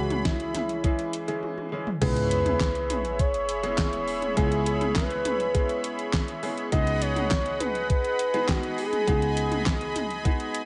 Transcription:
Already playing: picked electric bass C#2, grand piano E3 G#3 C#4 E4 G#4, analog synth lead F#4, analog synth pad G#4 C#5 E5 B5
0.10 closed hi-hat, mid tom
0.25 analog synth lead E4, kick, snare, closed hi-hat
0.40 closed hi-hat
0.55 snare, closed hi-hat, mid tom
0.69 closed hi-hat
0.84 grand piano E3 G#3 C#4 E4 G#4, kick, closed hi-hat
0.99 closed hi-hat
1.13 closed hi-hat
1.28 grand piano E3 G#3 C#4 E4 G#4, closed hi-hat
1.43 high tom
1.58 high tom
1.72 grand piano E3 G#3 C#4 E4 G#4
1.87 mid tom
2.01 picked electric bass C#2, grand piano G#3 B3 C#4 E4 G#4, analog synth pad G#4 C#5 E5 B5, analog synth lead B4, kick, closed hi-hat, crash, sub drop
2.16 closed hi-hat
2.31 closed hi-hat
2.46 closed hi-hat, mid tom
2.60 kick, snare, clap, closed hi-hat
2.75 closed hi-hat
2.90 closed hi-hat, mid tom
3.05 closed hi-hat
3.19 analog synth lead C#5, kick, closed hi-hat
3.34 closed hi-hat
3.49 closed hi-hat
3.63 grand piano G#3 B3 C#4 E4 G#4, closed hi-hat
3.78 kick, snare, clap, closed hi-hat
3.93 closed hi-hat
4.08 open hi-hat
4.22 closed hi-hat, mid tom
4.37 picked electric bass C#2, grand piano G#3 B3 C#4 E4 G#4, analog synth lead G#4, kick, closed hi-hat
4.52 closed hi-hat
4.66 analog synth lead G#4, closed hi-hat
4.81 closed hi-hat, mid tom
4.96 analog synth lead B4, kick, snare, clap, closed hi-hat
5.10 closed hi-hat
5.25 closed hi-hat, mid tom
5.40 closed hi-hat
5.54 grand piano G#3 B3 C#4 E4 G#4, kick, closed hi-hat
5.69 closed hi-hat
5.84 closed hi-hat
5.99 closed hi-hat
6.13 kick, snare, clap, closed hi-hat
6.28 closed hi-hat
6.43 grand piano G#3 B3 C#4 E4 G#4, open hi-hat
6.58 closed hi-hat
6.72 picked electric bass C#2, grand piano G#3 B3 D#4 F#4 G#4, analog synth pad G#4 D#5 F#5 B5, analog synth lead D#5, kick, closed hi-hat
6.87 closed hi-hat
7.01 analog synth lead C#5, closed hi-hat
7.16 closed hi-hat, mid tom
7.31 kick, snare, clap, closed hi-hat
7.46 closed hi-hat
7.60 analog synth lead B4, closed hi-hat, mid tom
7.75 closed hi-hat
7.90 analog synth lead B4, kick, closed hi-hat
8.04 closed hi-hat
8.19 closed hi-hat
8.34 grand piano G#3 B3 D#4 F#4 G#4, closed hi-hat
8.49 analog synth lead F#4, kick, snare, clap, closed hi-hat
8.63 closed hi-hat
8.78 analog synth lead G#4, open hi-hat
8.93 closed hi-hat, mid tom
9.07 picked electric bass C#2, grand piano G#3 B3 D#4 F#4 G#4, analog synth pad G#5, kick, closed hi-hat
9.22 closed hi-hat
9.37 closed hi-hat
9.52 closed hi-hat, mid tom
9.66 kick, snare, clap, closed hi-hat
9.81 closed hi-hat
9.96 closed hi-hat, mid tom
10.10 closed hi-hat
10.25 grand piano G#3 B3 D#4 F#4 G#4, kick, closed hi-hat
10.40 closed hi-hat
10.54 closed hi-hat

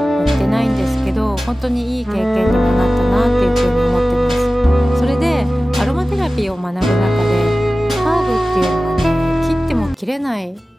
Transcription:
Already playing: upright bass F2, grand piano A3 C4 D4 E4 G4 A4, tenor saxophone D4
0.26 upright bass C2, brush sweep, snare
0.35 tenor saxophone C4
1.37 brush sweep, snare, hi-hat pedal
2.06 tenor saxophone G#3
2.16 tenor saxophone A3
2.42 upright bass G1, grand piano A3 B3, brush sweep
2.49 tenor saxophone B3, grand piano D4
2.53 grand piano F4
3.56 brush sweep, snare, hi-hat pedal
4.29 snare
4.64 upright bass D2, grand piano C#4 F4 G4, brush sweep
5.73 brush sweep, snare, hi-hat pedal
6.47 muted upright bass stroke
6.81 upright bass A1, grand piano G#3 B3 C#4 E4, brush sweep, snare
6.87 tenor saxophone G#4
7.90 brush sweep, snare, hi-hat pedal
7.97 tenor saxophone F#4
8.61 grand piano C#4 D#5, snare
8.98 upright bass E1, brush sweep, snare
9.04 tenor saxophone E4

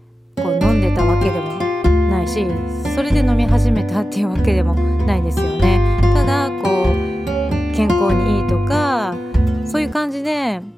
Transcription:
0.37 steel-string acoustic guitar C#4
0.61 upright bass G1, steel-string acoustic guitar G2 D4
0.99 upright bass G1, steel-string acoustic guitar F4
1.21 steel-string acoustic guitar G4
1.25 steel-string acoustic guitar G2
1.60 steel-string acoustic guitar F4
1.84 upright bass D2, steel-string acoustic guitar G2 F4
2.26 steel-string acoustic guitar B3
2.49 steel-string acoustic guitar G2 B3
2.85 steel-string acoustic guitar D4
3.10 upright bass G1, steel-string acoustic guitar G2 B3
3.48 upright bass G1, steel-string acoustic guitar B3
3.75 steel-string acoustic guitar G2 B3
4.35 upright bass D2, steel-string acoustic guitar G2 B3
4.77 steel-string acoustic guitar F4
4.99 steel-string acoustic guitar G2 B3
5.37 steel-string acoustic guitar G4
5.59 upright bass G1, steel-string acoustic guitar G2 F4
5.98 upright bass G1
6.03 steel-string acoustic guitar F4
6.23 steel-string acoustic guitar G2 B3
6.65 steel-string acoustic guitar G4
6.84 upright bass D2, steel-string acoustic guitar G2 B3
7.27 steel-string acoustic guitar C#4
7.49 steel-string acoustic guitar G2 D4
7.89 steel-string acoustic guitar F4
8.09 upright bass G1, steel-string acoustic guitar G2 B3
8.48 upright bass G1
8.73 steel-string acoustic guitar G2 B3
9.12 steel-string acoustic guitar B3
9.34 upright bass D2, steel-string acoustic guitar G2 B3
9.74 steel-string acoustic guitar B3

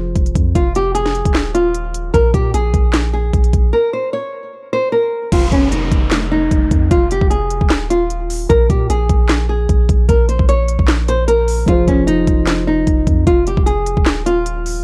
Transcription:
Already playing: 808-style bass F1, felt piano F3 F4 G#4 C5
0.16 808-style bass F1, kick, closed hi-hat
0.26 closed hi-hat
0.35 808-style bass F2, kick, closed hi-hat
0.55 808-style bass F1, nylon-string guitar F4, kick, closed hi-hat
0.75 nylon-string guitar G4, closed hi-hat
0.95 nylon-string guitar G#4, closed hi-hat
1.06 snare
1.15 closed hi-hat
1.25 808-style bass D#1, kick, closed hi-hat
1.34 snare, clap
1.55 nylon-string guitar F4, closed hi-hat
1.74 closed hi-hat
1.94 closed hi-hat
2.14 808-style bass A#1, nylon-string guitar A#4, kick, closed hi-hat
2.34 808-style bass A#2, nylon-string guitar G4, kick, closed hi-hat
2.54 808-style bass A#1, nylon-string guitar G#4, closed hi-hat
2.74 808-style bass A#1, kick, closed hi-hat
2.93 snare, clap, closed hi-hat
3.13 nylon-string guitar G#4
3.33 808-style bass A#1, kick, closed hi-hat
3.44 closed hi-hat
3.53 808-style bass A#1, kick, closed hi-hat
3.73 nylon-string guitar A#4
3.93 nylon-string guitar C5
4.13 nylon-string guitar C#5
4.73 nylon-string guitar C5
4.92 nylon-string guitar A#4
5.32 808-style bass F1, nylon-string guitar F4, kick, closed hi-hat, crash, downlifter
5.52 808-style bass F1, nylon-string guitar C#4, kick, closed hi-hat
5.71 808-style bass F1, nylon-string guitar D#4, closed hi-hat
5.92 808-style bass F1, kick, closed hi-hat
6.11 snare, clap, closed hi-hat
6.32 nylon-string guitar D#4
6.51 808-style bass F1, kick, closed hi-hat
6.71 808-style bass F2, kick, closed hi-hat
6.91 808-style bass F1, nylon-string guitar F4, kick, closed hi-hat
7.11 nylon-string guitar G4, closed hi-hat
7.21 808-style bass F1, kick
7.30 nylon-string guitar G#4, closed hi-hat
7.50 closed hi-hat
7.61 808-style bass D#1, kick
7.70 snare, clap
7.90 nylon-string guitar F4, closed hi-hat
8.10 closed hi-hat
8.30 open hi-hat
8.49 808-style bass A#1, nylon-string guitar A#4, kick, closed hi-hat
8.70 808-style bass A#2, nylon-string guitar G4, kick, closed hi-hat
8.90 808-style bass A#1, nylon-string guitar G#4, closed hi-hat
9.09 808-style bass A#1, kick, closed hi-hat
9.29 snare, clap, closed hi-hat
9.49 nylon-string guitar G#4
9.69 808-style bass A#1, kick, closed hi-hat
9.89 808-style bass A#1, kick, closed hi-hat
10.09 808-style bass A#1, nylon-string guitar A#4, kick, closed hi-hat
10.29 nylon-string guitar C5, closed hi-hat
10.39 808-style bass A#1, kick
10.49 nylon-string guitar C#5, closed hi-hat
10.68 closed hi-hat
10.79 808-style bass A#1, kick
10.88 snare, clap
11.08 nylon-string guitar C5, closed hi-hat
11.28 nylon-string guitar A#4, closed hi-hat
11.48 open hi-hat
11.66 808-style bass F1, felt piano F3 F4 G#4 C5, nylon-string guitar F4, kick, closed hi-hat
11.88 808-style bass F1, nylon-string guitar C#4, kick, closed hi-hat
12.07 808-style bass F1, nylon-string guitar D#4, closed hi-hat
12.27 808-style bass F1, kick, closed hi-hat
12.47 snare, clap, closed hi-hat
12.67 nylon-string guitar D#4
12.87 808-style bass F1, kick, closed hi-hat
13.07 808-style bass F2, kick, closed hi-hat
13.27 808-style bass F1, nylon-string guitar F4, kick, closed hi-hat
13.47 nylon-string guitar G4, closed hi-hat
13.57 808-style bass F1, kick
13.66 nylon-string guitar G#4, closed hi-hat
13.86 closed hi-hat
13.97 808-style bass D#1, kick
14.06 snare, clap
14.26 nylon-string guitar F4, closed hi-hat
14.46 closed hi-hat
14.66 open hi-hat

